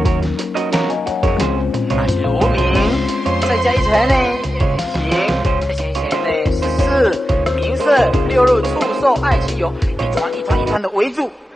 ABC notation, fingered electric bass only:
X:1
M:4/4
L:1/16
Q:1/4=89
K:Db
V:1 name="Fingered electric bass" clef=bass
E,,2 z4 z F,, D,,2 z C,, z B,,, B,,, C,, | D,,2 z F,,3 D,,3 z D,, D, z D,, z C,, | D,,4 z2 E,,4 z D,, E,,2 z C,, | D,,4 z2 C,,4 z B,,, z2 A,,,2 |]